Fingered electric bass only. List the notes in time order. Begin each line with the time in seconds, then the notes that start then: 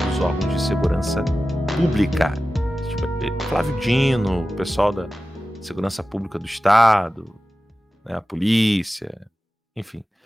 Already playing: C#2
0.41 C#2
1.27 C#2
2.56 G#1
3.84 G#1
4.70 B1
5.13 D#2
5.98 C#2
7.27 C#2
8.35 C#2
8.98 E2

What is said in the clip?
dos órgãos de segurança pública. Tipo, eh, Flávio Dino, o pessoal da Segurança Pública do Estado, né, a polícia, enfim.